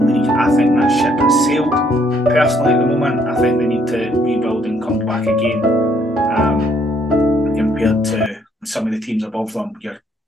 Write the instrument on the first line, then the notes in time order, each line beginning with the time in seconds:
felt piano
Already playing: B2 B3 C#4 D4 D5 E5 F#5
0.29 A5
0.46 B3 C#4 D4
0.81 G#5
1.00 A5
1.18 B3 C#4 D4 B5
1.72 F#5 D6
1.90 B2
2.26 D5
2.44 E5
2.64 B3 E4 F#4 F#5
3.18 E5
3.36 B3 E4 F#4 B4 F#5
4.12 B3 E4 F#4
4.89 A2
5.27 C#5
5.44 D5
5.62 B3 E4 A4 E5
6.16 G#5
6.36 D2 E5 A5
7.10 D4 E4 A4 E5
7.84 A2
8.20 E5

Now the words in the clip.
league. I think that ship has sailed. Personally, at the moment, I think they need to rebuild and come back again. Um, compared to some of the teams above them, you're